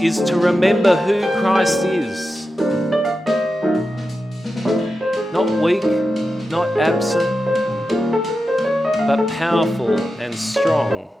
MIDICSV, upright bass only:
0, 0, Header, 1, 3, 480
1, 0, Start_track
1, 0, Tempo, 346021
1, 878, Time_signature, 3, 2, 24, 8
1, 15190, End_track
2, 0, Start_track
2, 0, Title_t, "Upright bass"
2, 0, Program_c, 0, 32
2, 0, Note_on_c, 0, 38, 92
2, 820, Note_off_c, 0, 38, 0
2, 877, Note_on_c, 0, 31, 84
2, 1782, Note_off_c, 0, 31, 0
2, 1838, Note_on_c, 0, 38, 75
2, 2284, Note_off_c, 0, 38, 0
2, 2309, Note_on_c, 0, 39, 94
2, 3697, Note_off_c, 0, 39, 0
2, 3758, Note_on_c, 0, 32, 92
2, 5141, Note_off_c, 0, 32, 0
2, 5198, Note_on_c, 0, 35, 85
2, 6100, Note_off_c, 0, 35, 0
2, 6161, Note_on_c, 0, 36, 79
2, 6604, Note_off_c, 0, 36, 0
2, 6635, Note_on_c, 0, 29, 83
2, 6918, Note_off_c, 0, 29, 0
2, 7111, Note_on_c, 0, 31, 81
2, 7578, Note_off_c, 0, 31, 0
2, 7588, Note_on_c, 0, 33, 90
2, 7875, Note_off_c, 0, 33, 0
2, 8082, Note_on_c, 0, 29, 83
2, 8544, Note_off_c, 0, 29, 0
2, 8555, Note_on_c, 0, 36, 83
2, 9020, Note_off_c, 0, 36, 0
2, 9033, Note_on_c, 0, 33, 93
2, 9499, Note_off_c, 0, 33, 0
2, 9512, Note_on_c, 0, 34, 84
2, 9978, Note_off_c, 0, 34, 0
2, 9997, Note_on_c, 0, 36, 89
2, 10461, Note_off_c, 0, 36, 0
2, 10474, Note_on_c, 0, 37, 87
2, 10629, Note_off_c, 0, 37, 0
2, 10629, Note_on_c, 0, 34, 61
2, 10776, Note_off_c, 0, 34, 0
2, 10785, Note_on_c, 0, 32, 64
2, 10938, Note_off_c, 0, 32, 0
2, 10948, Note_on_c, 0, 39, 90
2, 11417, Note_off_c, 0, 39, 0
2, 11426, Note_on_c, 0, 41, 76
2, 11896, Note_off_c, 0, 41, 0
2, 11903, Note_on_c, 0, 39, 84
2, 12374, Note_off_c, 0, 39, 0
2, 12395, Note_on_c, 0, 38, 94
2, 12861, Note_off_c, 0, 38, 0
2, 12875, Note_on_c, 0, 40, 88
2, 13338, Note_off_c, 0, 40, 0
2, 13346, Note_on_c, 0, 36, 90
2, 13634, Note_off_c, 0, 36, 0
2, 13817, Note_on_c, 0, 31, 82
2, 14110, Note_off_c, 0, 31, 0
2, 14303, Note_on_c, 0, 33, 78
2, 14593, Note_off_c, 0, 33, 0
2, 14782, Note_on_c, 0, 34, 89
2, 15190, Note_off_c, 0, 34, 0
2, 15190, End_track
3, 0, Start_track
3, 0, Title_t, "Muted upright bass strokes"
3, 6945, Note_on_c, 9, 29, 36
3, 7084, Note_off_c, 9, 29, 0
3, 7907, Note_on_c, 9, 29, 40
3, 8046, Note_off_c, 9, 29, 0
3, 13652, Note_on_c, 9, 29, 41
3, 13791, Note_off_c, 9, 29, 0
3, 14122, Note_on_c, 9, 29, 38
3, 14261, Note_off_c, 9, 29, 0
3, 14614, Note_on_c, 9, 29, 37
3, 14753, Note_off_c, 9, 29, 0
3, 15190, End_track
0, 0, End_of_file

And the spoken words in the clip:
is to remember who Christ is. Not weak, not absent, but powerful and strong